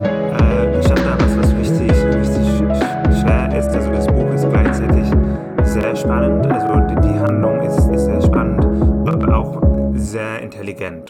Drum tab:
CC |----------------|----------------|----------------|----------------|
HH |----------------|xxxxxx--xxxxxxx-|xxxxxxo-xxxxxxx-|xxxxxx--xxxxxxx-|
CP |--------x-x-----|--------x-------|--------x-------|--------x-------|
SD |--------o-o-----|--------o-------|--------o-------|--------o-------|
BD |---o---o--o-o---|o---------o-o---|---o---o--o-o---|o---------o-o---|

CC |----------------|---x------------|
HH |xxxxxx--xxxxxxx-|----------------|
CP |--------x-x-----|----------------|
SD |--------o-o-----|o---------------|
BD |---o---o--o-o---|o--o------------|